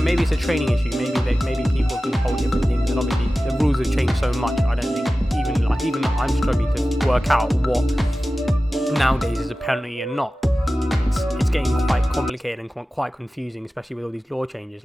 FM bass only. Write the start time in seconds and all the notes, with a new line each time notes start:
0.08 G#1
0.33 C#2
1.30 A1
1.79 A1
2.38 A1
2.52 E1
2.63 A1
3.25 E1
3.85 A1
3.99 E2
4.23 A1
5.21 E1
5.69 B1
6.28 B1
6.43 F#1
6.53 B1
7.16 F#1
7.75 B1
7.89 F#1
8.13 B1
9.11 F#1
10.43 C#2
11.06 G#1
11.65 C#2
11.79 G#1
12.03 C#2